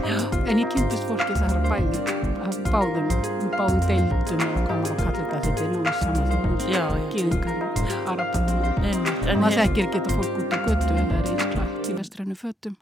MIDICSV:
0, 0, Header, 1, 7, 480
1, 0, Start_track
1, 0, Tempo, 582524
1, 267, Time_signature, 4, 2, 24, 8
1, 9868, End_track
2, 0, Start_track
2, 0, Title_t, "Singing bowl"
2, 0, Program_c, 0, 14
2, 4108, Note_on_c, 0, 70, 79
2, 9868, Note_off_c, 0, 70, 0
2, 9868, End_track
3, 0, Start_track
3, 0, Title_t, "Ambient pad"
3, 0, Program_c, 1, 92
3, 0, Note_on_c, 1, 60, 87
3, 0, Note_on_c, 1, 67, 81
3, 0, Note_on_c, 1, 74, 76
3, 0, Note_on_c, 1, 75, 93
3, 247, Note_off_c, 1, 75, 0
3, 248, Note_off_c, 1, 60, 0
3, 248, Note_off_c, 1, 74, 0
3, 270, Note_on_c, 1, 55, 86
3, 270, Note_on_c, 1, 62, 81
3, 270, Note_on_c, 1, 70, 96
3, 2154, Note_off_c, 1, 67, 0
3, 2169, Note_off_c, 1, 55, 0
3, 2169, Note_off_c, 1, 62, 0
3, 2169, Note_off_c, 1, 70, 0
3, 2186, Note_on_c, 1, 74, 88
3, 2187, Note_on_c, 1, 58, 85
3, 2187, Note_on_c, 1, 65, 74
3, 2188, Note_on_c, 1, 72, 81
3, 4087, Note_off_c, 1, 74, 0
3, 4088, Note_off_c, 1, 58, 0
3, 4088, Note_off_c, 1, 72, 0
3, 4104, Note_on_c, 1, 63, 86
3, 4105, Note_on_c, 1, 68, 94
3, 5994, Note_off_c, 1, 65, 0
3, 6006, Note_off_c, 1, 63, 0
3, 6007, Note_off_c, 1, 68, 0
3, 6025, Note_on_c, 1, 60, 81
3, 6025, Note_on_c, 1, 67, 77
3, 6026, Note_on_c, 1, 74, 75
3, 6026, Note_on_c, 1, 75, 94
3, 7927, Note_off_c, 1, 60, 0
3, 7927, Note_off_c, 1, 67, 0
3, 7927, Note_off_c, 1, 74, 0
3, 7927, Note_off_c, 1, 75, 0
3, 7945, Note_on_c, 1, 62, 79
3, 7947, Note_on_c, 1, 55, 85
3, 7947, Note_on_c, 1, 67, 84
3, 7948, Note_on_c, 1, 70, 91
3, 9847, Note_off_c, 1, 62, 0
3, 9848, Note_off_c, 1, 55, 0
3, 9848, Note_off_c, 1, 67, 0
3, 9848, Note_off_c, 1, 70, 0
3, 9868, End_track
4, 0, Start_track
4, 0, Title_t, "Harp"
4, 0, Program_c, 2, 46
4, 0, Note_on_c, 2, 60, 104
4, 0, Note_on_c, 2, 63, 70
4, 0, Note_on_c, 2, 65, 96
4, 0, Note_on_c, 2, 67, 78
4, 0, Note_on_c, 2, 70, 75
4, 0, Note_on_c, 2, 72, 78
4, 0, Note_on_c, 2, 77, 100
4, 221, Note_off_c, 2, 70, 0
4, 262, Note_off_c, 2, 65, 0
4, 265, Note_on_c, 2, 65, 102
4, 394, Note_on_c, 2, 70, 77
4, 437, Note_off_c, 2, 77, 0
4, 630, Note_off_c, 2, 72, 0
4, 633, Note_on_c, 2, 72, 74
4, 741, Note_off_c, 2, 67, 0
4, 744, Note_on_c, 2, 67, 81
4, 984, Note_on_c, 2, 77, 102
4, 1221, Note_off_c, 2, 60, 0
4, 1224, Note_on_c, 2, 60, 92
4, 1349, Note_off_c, 2, 72, 0
4, 1352, Note_on_c, 2, 72, 78
4, 1463, Note_on_c, 2, 62, 79
4, 1512, Note_off_c, 2, 63, 0
4, 1589, Note_off_c, 2, 60, 0
4, 1593, Note_on_c, 2, 60, 97
4, 1700, Note_off_c, 2, 67, 0
4, 1703, Note_on_c, 2, 67, 82
4, 2142, Note_off_c, 2, 70, 0
4, 2181, Note_off_c, 2, 65, 0
4, 2184, Note_on_c, 2, 65, 99
4, 2312, Note_on_c, 2, 70, 74
4, 2356, Note_off_c, 2, 77, 0
4, 2549, Note_off_c, 2, 72, 0
4, 2552, Note_on_c, 2, 72, 73
4, 2664, Note_on_c, 2, 68, 83
4, 2714, Note_off_c, 2, 67, 0
4, 2905, Note_on_c, 2, 77, 97
4, 3142, Note_off_c, 2, 60, 0
4, 3145, Note_on_c, 2, 60, 97
4, 3270, Note_off_c, 2, 72, 0
4, 3274, Note_on_c, 2, 72, 83
4, 3382, Note_off_c, 2, 70, 0
4, 3385, Note_on_c, 2, 70, 76
4, 3509, Note_off_c, 2, 68, 0
4, 3513, Note_on_c, 2, 68, 75
4, 3620, Note_off_c, 2, 65, 0
4, 3624, Note_on_c, 2, 65, 96
4, 3769, Note_off_c, 2, 62, 0
4, 3865, Note_on_c, 2, 67, 79
4, 3915, Note_off_c, 2, 68, 0
4, 3994, Note_on_c, 2, 68, 71
4, 4044, Note_off_c, 2, 67, 0
4, 4103, Note_off_c, 2, 65, 0
4, 4106, Note_on_c, 2, 65, 100
4, 4230, Note_off_c, 2, 70, 0
4, 4234, Note_on_c, 2, 70, 69
4, 4276, Note_off_c, 2, 77, 0
4, 4471, Note_off_c, 2, 72, 0
4, 4475, Note_on_c, 2, 72, 69
4, 4583, Note_off_c, 2, 68, 0
4, 4586, Note_on_c, 2, 68, 82
4, 4826, Note_on_c, 2, 77, 107
4, 5063, Note_off_c, 2, 60, 0
4, 5066, Note_on_c, 2, 60, 91
4, 5192, Note_off_c, 2, 72, 0
4, 5195, Note_on_c, 2, 72, 82
4, 5306, Note_on_c, 2, 63, 76
4, 5431, Note_off_c, 2, 60, 0
4, 5434, Note_on_c, 2, 60, 99
4, 5542, Note_off_c, 2, 68, 0
4, 5545, Note_on_c, 2, 68, 80
4, 5982, Note_off_c, 2, 70, 0
4, 6021, Note_off_c, 2, 65, 0
4, 6025, Note_on_c, 2, 65, 99
4, 6153, Note_on_c, 2, 70, 73
4, 6197, Note_off_c, 2, 77, 0
4, 6388, Note_off_c, 2, 72, 0
4, 6392, Note_on_c, 2, 72, 72
4, 6505, Note_on_c, 2, 67, 81
4, 6554, Note_off_c, 2, 68, 0
4, 6745, Note_on_c, 2, 77, 101
4, 6980, Note_off_c, 2, 60, 0
4, 6983, Note_on_c, 2, 60, 95
4, 7110, Note_off_c, 2, 72, 0
4, 7114, Note_on_c, 2, 72, 83
4, 7221, Note_off_c, 2, 63, 0
4, 7224, Note_on_c, 2, 63, 77
4, 7349, Note_off_c, 2, 60, 0
4, 7353, Note_on_c, 2, 60, 107
4, 7460, Note_off_c, 2, 67, 0
4, 7463, Note_on_c, 2, 67, 84
4, 7901, Note_off_c, 2, 70, 0
4, 7939, Note_off_c, 2, 65, 0
4, 7943, Note_on_c, 2, 65, 106
4, 8071, Note_on_c, 2, 70, 79
4, 8116, Note_off_c, 2, 77, 0
4, 8308, Note_off_c, 2, 72, 0
4, 8312, Note_on_c, 2, 72, 80
4, 8419, Note_off_c, 2, 67, 0
4, 8422, Note_on_c, 2, 67, 82
4, 8664, Note_on_c, 2, 77, 99
4, 8900, Note_off_c, 2, 60, 0
4, 8904, Note_on_c, 2, 60, 99
4, 9032, Note_off_c, 2, 72, 0
4, 9035, Note_on_c, 2, 72, 83
4, 9145, Note_on_c, 2, 62, 78
4, 9195, Note_off_c, 2, 63, 0
4, 9270, Note_off_c, 2, 60, 0
4, 9274, Note_on_c, 2, 60, 104
4, 9382, Note_off_c, 2, 67, 0
4, 9385, Note_on_c, 2, 67, 81
4, 9819, Note_off_c, 2, 70, 0
4, 9862, Note_off_c, 2, 65, 0
4, 9868, Note_off_c, 2, 60, 0
4, 9868, Note_off_c, 2, 62, 0
4, 9868, Note_off_c, 2, 67, 0
4, 9868, Note_off_c, 2, 72, 0
4, 9868, Note_off_c, 2, 77, 0
4, 9868, End_track
5, 0, Start_track
5, 0, Title_t, "Analog synth bass"
5, 0, Program_c, 3, 38
5, 266, Note_on_c, 3, 31, 95
5, 361, Note_off_c, 3, 31, 0
5, 633, Note_on_c, 3, 31, 81
5, 716, Note_off_c, 3, 31, 0
5, 1114, Note_on_c, 3, 38, 96
5, 1419, Note_off_c, 3, 38, 0
5, 1466, Note_on_c, 3, 31, 89
5, 1561, Note_off_c, 3, 31, 0
5, 1834, Note_on_c, 3, 31, 99
5, 1917, Note_off_c, 3, 31, 0
5, 2186, Note_on_c, 3, 34, 95
5, 2281, Note_off_c, 3, 34, 0
5, 2554, Note_on_c, 3, 34, 77
5, 2637, Note_off_c, 3, 34, 0
5, 3033, Note_on_c, 3, 41, 89
5, 3339, Note_off_c, 3, 41, 0
5, 3386, Note_on_c, 3, 34, 93
5, 3481, Note_off_c, 3, 34, 0
5, 3755, Note_on_c, 3, 34, 99
5, 3838, Note_off_c, 3, 34, 0
5, 4107, Note_on_c, 3, 29, 88
5, 4202, Note_off_c, 3, 29, 0
5, 4477, Note_on_c, 3, 29, 82
5, 4558, Note_off_c, 3, 29, 0
5, 4955, Note_on_c, 3, 36, 98
5, 5260, Note_off_c, 3, 36, 0
5, 5306, Note_on_c, 3, 29, 103
5, 5401, Note_off_c, 3, 29, 0
5, 5676, Note_on_c, 3, 29, 101
5, 5758, Note_off_c, 3, 29, 0
5, 6026, Note_on_c, 3, 27, 89
5, 6121, Note_off_c, 3, 27, 0
5, 6393, Note_on_c, 3, 27, 83
5, 6477, Note_off_c, 3, 27, 0
5, 6875, Note_on_c, 3, 34, 95
5, 7180, Note_off_c, 3, 34, 0
5, 7227, Note_on_c, 3, 27, 100
5, 7321, Note_off_c, 3, 27, 0
5, 7596, Note_on_c, 3, 27, 99
5, 7678, Note_off_c, 3, 27, 0
5, 7946, Note_on_c, 3, 31, 94
5, 8041, Note_off_c, 3, 31, 0
5, 8314, Note_on_c, 3, 31, 81
5, 8397, Note_off_c, 3, 31, 0
5, 8795, Note_on_c, 3, 38, 86
5, 9100, Note_off_c, 3, 38, 0
5, 9146, Note_on_c, 3, 31, 94
5, 9241, Note_off_c, 3, 31, 0
5, 9514, Note_on_c, 3, 31, 100
5, 9597, Note_off_c, 3, 31, 0
5, 9868, End_track
6, 0, Start_track
6, 0, Title_t, "Tabla"
6, 28, Note_on_c, 9, 60, 72
6, 37, Note_on_c, 9, 64, 96
6, 110, Note_off_c, 9, 60, 0
6, 120, Note_off_c, 9, 64, 0
6, 509, Note_on_c, 9, 63, 52
6, 516, Note_on_c, 9, 60, 92
6, 592, Note_off_c, 9, 63, 0
6, 599, Note_off_c, 9, 60, 0
6, 635, Note_on_c, 9, 64, 87
6, 717, Note_off_c, 9, 64, 0
6, 1466, Note_on_c, 9, 63, 57
6, 1466, Note_on_c, 9, 64, 68
6, 1548, Note_off_c, 9, 63, 0
6, 1549, Note_off_c, 9, 64, 0
6, 2423, Note_on_c, 9, 63, 51
6, 2430, Note_on_c, 9, 60, 73
6, 2505, Note_off_c, 9, 63, 0
6, 2513, Note_off_c, 9, 60, 0
6, 2554, Note_on_c, 9, 60, 61
6, 2560, Note_on_c, 9, 64, 86
6, 2636, Note_off_c, 9, 60, 0
6, 2642, Note_off_c, 9, 64, 0
6, 3045, Note_on_c, 9, 60, 36
6, 3127, Note_off_c, 9, 60, 0
6, 3283, Note_on_c, 9, 64, 78
6, 3365, Note_off_c, 9, 64, 0
6, 3388, Note_on_c, 9, 63, 50
6, 3470, Note_off_c, 9, 63, 0
6, 3517, Note_on_c, 9, 60, 64
6, 3599, Note_off_c, 9, 60, 0
6, 3757, Note_on_c, 9, 63, 49
6, 3839, Note_off_c, 9, 63, 0
6, 3867, Note_on_c, 9, 64, 89
6, 3868, Note_on_c, 9, 60, 85
6, 3949, Note_off_c, 9, 64, 0
6, 3951, Note_off_c, 9, 60, 0
6, 4346, Note_on_c, 9, 63, 50
6, 4359, Note_on_c, 9, 60, 65
6, 4428, Note_off_c, 9, 63, 0
6, 4441, Note_off_c, 9, 60, 0
6, 4478, Note_on_c, 9, 64, 85
6, 4561, Note_off_c, 9, 64, 0
6, 5311, Note_on_c, 9, 63, 56
6, 5314, Note_on_c, 9, 64, 83
6, 5393, Note_off_c, 9, 63, 0
6, 5396, Note_off_c, 9, 64, 0
6, 6270, Note_on_c, 9, 60, 81
6, 6270, Note_on_c, 9, 63, 51
6, 6352, Note_off_c, 9, 63, 0
6, 6353, Note_off_c, 9, 60, 0
6, 6395, Note_on_c, 9, 64, 100
6, 6478, Note_off_c, 9, 64, 0
6, 6877, Note_on_c, 9, 60, 37
6, 6959, Note_off_c, 9, 60, 0
6, 7220, Note_on_c, 9, 63, 58
6, 7303, Note_off_c, 9, 63, 0
6, 7360, Note_on_c, 9, 60, 61
6, 7443, Note_off_c, 9, 60, 0
6, 7592, Note_on_c, 9, 63, 48
6, 7674, Note_off_c, 9, 63, 0
6, 7703, Note_on_c, 9, 60, 73
6, 7709, Note_on_c, 9, 64, 89
6, 7785, Note_off_c, 9, 60, 0
6, 7791, Note_off_c, 9, 64, 0
6, 8183, Note_on_c, 9, 60, 74
6, 8189, Note_on_c, 9, 63, 53
6, 8266, Note_off_c, 9, 60, 0
6, 8271, Note_off_c, 9, 63, 0
6, 8315, Note_on_c, 9, 64, 92
6, 8398, Note_off_c, 9, 64, 0
6, 9145, Note_on_c, 9, 64, 73
6, 9147, Note_on_c, 9, 63, 57
6, 9227, Note_off_c, 9, 64, 0
6, 9230, Note_off_c, 9, 63, 0
6, 9868, End_track
7, 0, Start_track
7, 0, Title_t, "Drums"
7, 155, Note_on_c, 9, 46, 58
7, 162, Note_on_c, 9, 82, 69
7, 238, Note_off_c, 9, 46, 0
7, 245, Note_off_c, 9, 82, 0
7, 265, Note_on_c, 9, 36, 123
7, 267, Note_on_c, 9, 46, 45
7, 274, Note_on_c, 9, 82, 60
7, 348, Note_off_c, 9, 36, 0
7, 350, Note_off_c, 9, 46, 0
7, 357, Note_off_c, 9, 82, 0
7, 404, Note_on_c, 9, 82, 35
7, 487, Note_off_c, 9, 82, 0
7, 636, Note_on_c, 9, 46, 59
7, 643, Note_on_c, 9, 82, 76
7, 719, Note_off_c, 9, 46, 0
7, 726, Note_off_c, 9, 82, 0
7, 748, Note_on_c, 9, 46, 44
7, 755, Note_on_c, 9, 82, 61
7, 831, Note_off_c, 9, 46, 0
7, 838, Note_off_c, 9, 82, 0
7, 884, Note_on_c, 9, 82, 35
7, 967, Note_off_c, 9, 82, 0
7, 988, Note_on_c, 9, 39, 77
7, 1071, Note_off_c, 9, 39, 0
7, 1114, Note_on_c, 9, 36, 104
7, 1116, Note_on_c, 9, 46, 52
7, 1123, Note_on_c, 9, 82, 65
7, 1197, Note_off_c, 9, 36, 0
7, 1198, Note_off_c, 9, 46, 0
7, 1206, Note_off_c, 9, 82, 0
7, 1228, Note_on_c, 9, 46, 43
7, 1235, Note_on_c, 9, 82, 58
7, 1310, Note_off_c, 9, 46, 0
7, 1317, Note_off_c, 9, 82, 0
7, 1363, Note_on_c, 9, 82, 37
7, 1445, Note_off_c, 9, 82, 0
7, 1466, Note_on_c, 9, 36, 111
7, 1548, Note_off_c, 9, 36, 0
7, 1596, Note_on_c, 9, 46, 53
7, 1603, Note_on_c, 9, 82, 65
7, 1678, Note_off_c, 9, 46, 0
7, 1685, Note_off_c, 9, 82, 0
7, 1707, Note_on_c, 9, 39, 80
7, 1707, Note_on_c, 9, 46, 41
7, 1715, Note_on_c, 9, 82, 58
7, 1790, Note_off_c, 9, 39, 0
7, 1790, Note_off_c, 9, 46, 0
7, 1797, Note_off_c, 9, 82, 0
7, 1834, Note_on_c, 9, 36, 58
7, 1844, Note_on_c, 9, 82, 34
7, 1917, Note_off_c, 9, 36, 0
7, 1927, Note_off_c, 9, 82, 0
7, 2075, Note_on_c, 9, 46, 52
7, 2083, Note_on_c, 9, 82, 73
7, 2158, Note_off_c, 9, 46, 0
7, 2165, Note_off_c, 9, 82, 0
7, 2185, Note_on_c, 9, 36, 120
7, 2187, Note_on_c, 9, 46, 44
7, 2194, Note_on_c, 9, 82, 64
7, 2268, Note_off_c, 9, 36, 0
7, 2270, Note_off_c, 9, 46, 0
7, 2277, Note_off_c, 9, 82, 0
7, 2323, Note_on_c, 9, 82, 34
7, 2406, Note_off_c, 9, 82, 0
7, 2556, Note_on_c, 9, 46, 53
7, 2564, Note_on_c, 9, 82, 69
7, 2639, Note_off_c, 9, 46, 0
7, 2646, Note_off_c, 9, 82, 0
7, 2668, Note_on_c, 9, 46, 46
7, 2675, Note_on_c, 9, 82, 61
7, 2750, Note_off_c, 9, 46, 0
7, 2757, Note_off_c, 9, 82, 0
7, 2804, Note_on_c, 9, 82, 34
7, 2886, Note_off_c, 9, 82, 0
7, 3034, Note_on_c, 9, 36, 101
7, 3036, Note_on_c, 9, 46, 51
7, 3043, Note_on_c, 9, 82, 62
7, 3116, Note_off_c, 9, 36, 0
7, 3118, Note_off_c, 9, 46, 0
7, 3125, Note_off_c, 9, 82, 0
7, 3146, Note_on_c, 9, 46, 43
7, 3153, Note_on_c, 9, 82, 55
7, 3229, Note_off_c, 9, 46, 0
7, 3236, Note_off_c, 9, 82, 0
7, 3283, Note_on_c, 9, 82, 35
7, 3365, Note_off_c, 9, 82, 0
7, 3386, Note_on_c, 9, 36, 112
7, 3468, Note_off_c, 9, 36, 0
7, 3516, Note_on_c, 9, 46, 50
7, 3523, Note_on_c, 9, 82, 66
7, 3598, Note_off_c, 9, 46, 0
7, 3606, Note_off_c, 9, 82, 0
7, 3627, Note_on_c, 9, 39, 72
7, 3627, Note_on_c, 9, 46, 41
7, 3634, Note_on_c, 9, 82, 57
7, 3709, Note_off_c, 9, 39, 0
7, 3709, Note_off_c, 9, 46, 0
7, 3716, Note_off_c, 9, 82, 0
7, 3764, Note_on_c, 9, 82, 34
7, 3847, Note_off_c, 9, 82, 0
7, 3997, Note_on_c, 9, 46, 54
7, 4004, Note_on_c, 9, 82, 73
7, 4079, Note_off_c, 9, 46, 0
7, 4087, Note_off_c, 9, 82, 0
7, 4106, Note_on_c, 9, 36, 120
7, 4108, Note_on_c, 9, 46, 46
7, 4115, Note_on_c, 9, 82, 59
7, 4189, Note_off_c, 9, 36, 0
7, 4191, Note_off_c, 9, 46, 0
7, 4198, Note_off_c, 9, 82, 0
7, 4243, Note_on_c, 9, 82, 32
7, 4326, Note_off_c, 9, 82, 0
7, 4478, Note_on_c, 9, 46, 52
7, 4485, Note_on_c, 9, 82, 69
7, 4560, Note_off_c, 9, 46, 0
7, 4567, Note_off_c, 9, 82, 0
7, 4590, Note_on_c, 9, 46, 44
7, 4597, Note_on_c, 9, 82, 57
7, 4672, Note_off_c, 9, 46, 0
7, 4679, Note_off_c, 9, 82, 0
7, 4724, Note_on_c, 9, 82, 33
7, 4807, Note_off_c, 9, 82, 0
7, 4828, Note_on_c, 9, 39, 69
7, 4911, Note_off_c, 9, 39, 0
7, 4955, Note_on_c, 9, 36, 99
7, 4955, Note_on_c, 9, 46, 51
7, 4963, Note_on_c, 9, 82, 67
7, 5037, Note_off_c, 9, 36, 0
7, 5038, Note_off_c, 9, 46, 0
7, 5045, Note_off_c, 9, 82, 0
7, 5067, Note_on_c, 9, 46, 41
7, 5074, Note_on_c, 9, 82, 57
7, 5150, Note_off_c, 9, 46, 0
7, 5157, Note_off_c, 9, 82, 0
7, 5203, Note_on_c, 9, 82, 34
7, 5286, Note_off_c, 9, 82, 0
7, 5307, Note_on_c, 9, 36, 113
7, 5389, Note_off_c, 9, 36, 0
7, 5436, Note_on_c, 9, 46, 51
7, 5443, Note_on_c, 9, 82, 67
7, 5518, Note_off_c, 9, 46, 0
7, 5525, Note_off_c, 9, 82, 0
7, 5549, Note_on_c, 9, 39, 70
7, 5549, Note_on_c, 9, 46, 40
7, 5556, Note_on_c, 9, 82, 56
7, 5631, Note_off_c, 9, 39, 0
7, 5631, Note_off_c, 9, 46, 0
7, 5638, Note_off_c, 9, 82, 0
7, 5675, Note_on_c, 9, 36, 63
7, 5684, Note_on_c, 9, 82, 34
7, 5758, Note_off_c, 9, 36, 0
7, 5767, Note_off_c, 9, 82, 0
7, 5916, Note_on_c, 9, 46, 52
7, 5923, Note_on_c, 9, 82, 72
7, 5998, Note_off_c, 9, 46, 0
7, 6005, Note_off_c, 9, 82, 0
7, 6027, Note_on_c, 9, 36, 115
7, 6028, Note_on_c, 9, 46, 44
7, 6035, Note_on_c, 9, 82, 57
7, 6109, Note_off_c, 9, 36, 0
7, 6111, Note_off_c, 9, 46, 0
7, 6118, Note_off_c, 9, 82, 0
7, 6164, Note_on_c, 9, 82, 34
7, 6246, Note_off_c, 9, 82, 0
7, 6396, Note_on_c, 9, 46, 59
7, 6403, Note_on_c, 9, 82, 64
7, 6478, Note_off_c, 9, 46, 0
7, 6486, Note_off_c, 9, 82, 0
7, 6508, Note_on_c, 9, 46, 48
7, 6515, Note_on_c, 9, 82, 56
7, 6591, Note_off_c, 9, 46, 0
7, 6598, Note_off_c, 9, 82, 0
7, 6644, Note_on_c, 9, 82, 33
7, 6727, Note_off_c, 9, 82, 0
7, 6875, Note_on_c, 9, 36, 96
7, 6875, Note_on_c, 9, 46, 55
7, 6882, Note_on_c, 9, 82, 64
7, 6957, Note_off_c, 9, 36, 0
7, 6957, Note_off_c, 9, 46, 0
7, 6965, Note_off_c, 9, 82, 0
7, 6988, Note_on_c, 9, 46, 44
7, 6995, Note_on_c, 9, 82, 55
7, 7070, Note_off_c, 9, 46, 0
7, 7078, Note_off_c, 9, 82, 0
7, 7124, Note_on_c, 9, 82, 34
7, 7206, Note_off_c, 9, 82, 0
7, 7226, Note_on_c, 9, 36, 106
7, 7309, Note_off_c, 9, 36, 0
7, 7356, Note_on_c, 9, 46, 53
7, 7363, Note_on_c, 9, 82, 62
7, 7438, Note_off_c, 9, 46, 0
7, 7445, Note_off_c, 9, 82, 0
7, 7467, Note_on_c, 9, 39, 71
7, 7467, Note_on_c, 9, 46, 45
7, 7475, Note_on_c, 9, 82, 53
7, 7550, Note_off_c, 9, 39, 0
7, 7550, Note_off_c, 9, 46, 0
7, 7557, Note_off_c, 9, 82, 0
7, 7603, Note_on_c, 9, 82, 32
7, 7685, Note_off_c, 9, 82, 0
7, 7835, Note_on_c, 9, 46, 59
7, 7843, Note_on_c, 9, 82, 67
7, 7918, Note_off_c, 9, 46, 0
7, 7925, Note_off_c, 9, 82, 0
7, 7946, Note_on_c, 9, 36, 109
7, 7948, Note_on_c, 9, 46, 48
7, 7955, Note_on_c, 9, 82, 55
7, 8028, Note_off_c, 9, 36, 0
7, 8030, Note_off_c, 9, 46, 0
7, 8037, Note_off_c, 9, 82, 0
7, 8084, Note_on_c, 9, 82, 32
7, 8166, Note_off_c, 9, 82, 0
7, 8316, Note_on_c, 9, 46, 59
7, 8323, Note_on_c, 9, 82, 67
7, 8398, Note_off_c, 9, 46, 0
7, 8406, Note_off_c, 9, 82, 0
7, 8428, Note_on_c, 9, 46, 50
7, 8435, Note_on_c, 9, 82, 57
7, 8511, Note_off_c, 9, 46, 0
7, 8518, Note_off_c, 9, 82, 0
7, 8565, Note_on_c, 9, 82, 32
7, 8647, Note_off_c, 9, 82, 0
7, 8670, Note_on_c, 9, 39, 81
7, 8753, Note_off_c, 9, 39, 0
7, 8795, Note_on_c, 9, 36, 97
7, 8798, Note_on_c, 9, 46, 56
7, 8805, Note_on_c, 9, 82, 65
7, 8877, Note_off_c, 9, 36, 0
7, 8881, Note_off_c, 9, 46, 0
7, 8888, Note_off_c, 9, 82, 0
7, 8909, Note_on_c, 9, 46, 44
7, 8916, Note_on_c, 9, 82, 50
7, 8991, Note_off_c, 9, 46, 0
7, 8998, Note_off_c, 9, 82, 0
7, 9044, Note_on_c, 9, 82, 33
7, 9126, Note_off_c, 9, 82, 0
7, 9146, Note_on_c, 9, 36, 110
7, 9228, Note_off_c, 9, 36, 0
7, 9277, Note_on_c, 9, 46, 53
7, 9284, Note_on_c, 9, 82, 61
7, 9359, Note_off_c, 9, 46, 0
7, 9366, Note_off_c, 9, 82, 0
7, 9388, Note_on_c, 9, 39, 77
7, 9388, Note_on_c, 9, 46, 44
7, 9395, Note_on_c, 9, 82, 51
7, 9470, Note_off_c, 9, 39, 0
7, 9470, Note_off_c, 9, 46, 0
7, 9477, Note_off_c, 9, 82, 0
7, 9514, Note_on_c, 9, 36, 55
7, 9524, Note_on_c, 9, 82, 33
7, 9597, Note_off_c, 9, 36, 0
7, 9607, Note_off_c, 9, 82, 0
7, 9757, Note_on_c, 9, 46, 59
7, 9764, Note_on_c, 9, 82, 66
7, 9839, Note_off_c, 9, 46, 0
7, 9846, Note_off_c, 9, 82, 0
7, 9868, End_track
0, 0, End_of_file